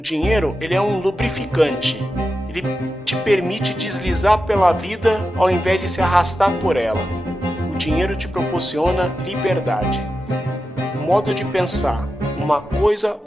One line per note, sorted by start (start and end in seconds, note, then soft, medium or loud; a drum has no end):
0.23 0.38 C2 soft
0.23 0.29 C3 soft
0.23 0.38 C4 soft
0.23 0.38 G4 soft
0.23 0.39 D#5 soft
0.23 taiko soft
0.71 0.78 C3 soft
0.71 0.86 C4 soft
0.71 0.86 G4 soft
0.71 0.87 D#5 soft
0.87 0.94 C3 soft
0.87 0.93 C4 soft
0.87 0.94 D#4 soft
0.87 0.95 C5 soft
1.19 1.26 C3 soft
1.19 1.34 C4 soft
1.19 1.34 G4 soft
1.19 1.35 D#5 soft
1.19 taiko soft
1.35 1.42 C3 soft
1.35 1.41 C4 soft
1.35 1.42 D#4 soft
1.35 1.43 C5 soft
1.51 1.58 C3 soft
1.51 1.57 C4 soft
1.51 1.58 C4 soft
1.51 1.59 G4 soft
1.67 1.74 C3 soft
1.67 1.82 C4 soft
1.67 1.83 G4 soft
1.67 1.83 D#5 soft
1.83 1.90 C3 soft
1.83 1.90 C4 soft
1.83 1.91 D#4 soft
1.83 1.91 C5 soft
1.99 2.06 C3 soft
1.99 2.06 C4 soft
1.99 2.07 C4 soft
1.99 2.07 G4 soft
2.15 2.31 C2 soft
2.15 2.22 C3 soft
2.15 2.30 C4 soft
2.15 2.31 G4 soft
2.15 2.32 D#5 soft
2.63 2.70 C3 soft
2.63 2.79 C4 soft
2.63 2.79 G4 soft
2.63 2.79 D#5 soft
2.79 2.86 C3 soft
2.79 2.86 C4 soft
2.79 2.87 D#4 soft
2.79 2.88 C5 soft
3.11 3.18 C3 soft
3.11 3.26 C4 soft
3.11 3.27 G4 soft
3.11 3.27 D#5 soft
3.27 3.34 C3 soft
3.27 3.34 C4 soft
3.27 3.35 D#4 soft
3.27 3.34 C5 soft
3.43 3.50 C3 soft
3.43 3.50 C4 soft
3.43 3.50 G4 soft
3.59 3.66 C3 soft
3.59 3.74 C4 soft
3.59 3.75 G4 soft
3.59 3.74 D#5 soft
3.75 3.82 C3 soft
3.75 3.82 C4 soft
3.75 3.83 D#4 soft
3.75 3.82 C5 soft
3.91 3.98 C3 soft
3.91 3.97 C4 soft
3.91 3.99 C4 soft
3.91 3.98 G4 soft
4.07 4.22 F1 soft
4.07 4.13 F2 soft
4.07 4.22 C4 soft
4.07 4.23 G#4 soft
4.07 4.22 F5 soft
4.07 taiko soft
4.54 4.61 F2 soft
4.54 4.69 C4 soft
4.54 4.71 G#4 soft
4.54 4.70 F5 soft
4.70 4.77 F2 soft
4.70 4.77 C4 soft
4.70 4.79 F4 soft
4.70 4.77 C5 soft
5.02 5.09 F2 soft
5.02 5.17 C4 soft
5.02 5.18 G#4 soft
5.02 5.18 F5 soft
5.18 5.25 F2 soft
5.18 5.25 C4 soft
5.18 5.26 F4 soft
5.18 5.25 C5 soft
5.34 5.41 F2 soft
5.34 5.40 C4 soft
5.34 5.42 C4 soft
5.34 5.42 G#4 soft
5.50 5.57 F2 soft
5.50 5.65 C4 soft
5.50 5.66 G#4 soft
5.50 5.66 F5 soft
5.66 5.73 F2 soft
5.66 5.73 C4 soft
5.66 5.74 F4 soft
5.66 5.73 C5 soft
5.82 5.89 F2 soft
5.82 5.88 C4 soft
5.82 5.90 C4 soft
5.82 5.89 G#4 soft
5.98 6.14 F1 soft
5.98 6.05 F2 soft
5.98 6.13 C4 soft
5.98 6.14 G#4 soft
5.98 6.13 F5 soft
6.46 6.52 F2 soft
6.46 6.61 C4 soft
6.46 6.62 G#4 soft
6.46 6.62 F5 soft
6.62 6.69 F2 soft
6.62 6.69 C4 soft
6.62 6.69 F4 soft
6.62 6.69 C5 soft
6.94 7.01 F2 soft
6.94 7.09 C4 soft
6.94 7.10 G#4 soft
6.94 7.10 F5 soft
7.10 7.17 F2 soft
7.10 7.17 C4 soft
7.10 7.18 F4 soft
7.10 7.18 C5 soft
7.25 7.32 F2 soft
7.25 7.32 C4 soft
7.25 7.33 C4 soft
7.25 7.33 G#4 soft
7.42 7.49 F2 soft
7.42 7.56 C4 soft
7.42 7.58 G#4 soft
7.42 7.57 F5 soft
7.58 7.64 F2 soft
7.58 7.64 C4 soft
7.58 7.65 F4 soft
7.58 7.64 C5 soft
7.74 7.80 F2 soft
7.74 7.80 C4 soft
7.74 7.81 C4 soft
7.74 7.81 G#4 soft
7.90 8.05 C2 medium
7.90 7.96 C3 soft
7.90 8.05 C4 medium
7.90 8.05 G4 soft
7.90 8.05 D#5 soft
7.90 taiko soft
8.37 8.44 C3 medium
8.37 8.53 C4 soft
8.37 8.53 G4 soft
8.37 8.52 D#5 soft
8.54 8.60 C3 soft
8.54 8.60 C4 soft
8.54 8.61 D#4 soft
8.54 8.61 C5 soft
8.85 8.93 C3 medium
8.85 9.00 C4 medium
8.85 9.01 G4 medium
8.85 9.01 D#5 soft
8.85 taiko soft
9.01 9.08 C3 soft
9.01 9.08 C4 soft
9.01 9.09 D#4 soft
9.01 9.08 C5 soft
9.18 9.24 C3 soft
9.18 9.24 C4 soft
9.18 9.25 C4 soft
9.18 9.24 G4 soft
9.34 9.40 C3 medium
9.34 9.49 C4 soft
9.34 9.49 G4 medium
9.34 9.49 D#5 medium
9.49 9.56 C3 soft
9.49 9.56 C4 soft
9.49 9.57 D#4 soft
9.49 9.57 C5 soft
9.65 9.72 C3 soft
9.65 9.72 C4 soft
9.65 9.73 C4 soft
9.65 9.73 G4 soft
9.81 9.97 C2 medium
9.81 9.88 C3 medium
9.81 9.97 C4 soft
9.81 9.97 G4 medium
9.81 9.97 D#5 soft
10.29 10.36 C3 medium
10.29 10.45 C4 soft
10.29 10.45 G4 medium
10.29 10.45 D#5 soft
10.45 10.52 C3 soft
10.45 10.53 C4 soft
10.45 10.54 D#4 soft
10.45 10.53 C5 soft
10.78 10.84 C3 medium
10.78 10.92 C4 soft
10.78 10.94 G4 medium
10.78 10.93 D#5 medium
10.93 11.01 C3 soft
10.93 11.00 C4 soft
10.93 11.02 D#4 soft
10.93 11.01 C5 soft
11.10 11.17 C3 soft
11.10 11.17 C4 soft
11.10 11.18 C4 soft
11.10 11.17 G4 soft
11.26 11.32 C3 medium
11.26 11.41 C4 soft
11.26 11.42 G4 medium
11.26 11.42 D#5 medium
11.42 11.48 C3 soft
11.42 11.49 C4 soft
11.42 11.51 D#4 soft
11.42 11.50 C5 soft
11.57 11.65 C3 soft
11.57 11.64 C4 soft
11.57 11.67 C4 soft
11.57 11.65 G4 soft
11.73 11.90 C#2 medium
11.73 11.80 C#3 soft
11.73 11.89 G#3 soft
11.73 11.90 F4 medium
11.73 11.90 C#5 medium
11.73 taiko soft
12.21 12.29 C#3 medium
12.21 12.36 G#3 soft
12.21 12.39 F4 soft
12.21 12.38 C#5 soft
12.38 12.45 C#3 soft
12.38 12.45 G#3 soft
12.38 12.46 C#4 soft
12.38 12.46 G#4 soft
12.70 12.78 C#3 soft
12.70 12.86 G#3 soft
12.70 12.87 F4 soft
12.70 12.87 C#5 soft
12.70 taiko soft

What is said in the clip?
dinheiro, ele é um lubrificante. Ele te permite deslizar pela vida ao invés de se arrastar por ela. O dinheiro te proporciona liberdade. O modo de pensar, uma coisa